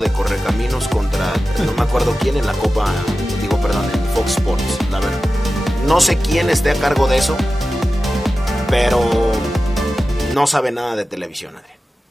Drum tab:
RD |----------------|----------------|x-x-x-x-x-x-x-x-|x-x-x-x-x-x-x-x-|
HH |xxoxxxoxxxoxxxox|xxoxxxoxxxoxxxox|xxoxxxoxxxoxxxox|xxoxxxoxxxoxxxox|
SH |xxxxx-xxx-xxxxxx|xxxxxxxxxxxxxxxx|xxxxx-xxx-xxxxxx|xxxxx-xxx-xxxxxx|
SD |----o------oo---|--o-o-------o---|----o------oo---|--o-o-------o---|
BD |o---o---o---o---|o---o---o-------|o---o---o---o---|o---o---o---o---|

RD |x-x-x-x-x-x-x-x-|x-x-x-x-x-x-x-x-|
HH |xxoxxxoxxxoxxxox|xxoxxxoxxxoxxxox|
SH |xxxxx-xxx-xxxxxx|xxxxx-xxx-xxxxxx|
SD |----o------oo---|--o-o-------o---|
BD |o---o---o---o---|o---o---o---o---|